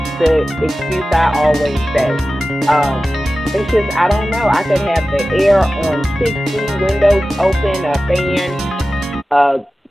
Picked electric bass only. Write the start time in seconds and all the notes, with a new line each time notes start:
0.26 C#2
0.57 D#2
0.79 C#3
0.88 C#2
1.13 C2
1.44 C2
1.65 C#2
1.96 A#2
2.06 C#3
2.19 C2
2.50 C#3
2.71 C#3
2.83 C#2
3.04 C#3
3.45 C#2
3.69 C#2
4.12 C#2
4.43 C2
4.65 C#3
4.75 C#2
4.97 G#1
5.27 G#1
5.49 C#2
5.81 F2
5.92 C#3
6.04 G#1
6.35 C#3
6.55 C#3
6.67 C#2
6.89 C#3
7.31 C#2
7.52 C#2
7.95 C#2
8.26 F2
8.47 C#3
8.59 C#2
8.81 C#2
9.14 C#2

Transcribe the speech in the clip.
the excuse I always say. Um, it's just I don't know. I could have the air on sixty, windows open, a fan. Uh,